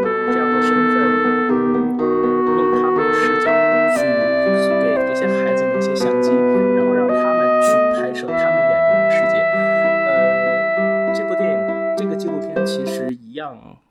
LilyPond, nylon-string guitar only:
\new Staff \with { instrumentName = "Nylon-string guitar" } { \time 4/4 \key e \minor \tempo 4 = 57 << { r1 | r1 | r2. r8 c''8 | } \\ { b,16 b16 dis16 b16 dis16 b16 dis16 b16 dis16 b16 dis16 b16 dis16 b16 dis16 b16 | c16 e'16 g16 e'16 c'16 g16 c'16 g16 b,16 e'16 g16 e'16 b,16 fis'16 a16 fis'16 | e16 e'16 g16 e'16 g16 e'16 g16 e'16 g16 e'16 g16 e'16 g16 e'16 g16 e'16 | } >> }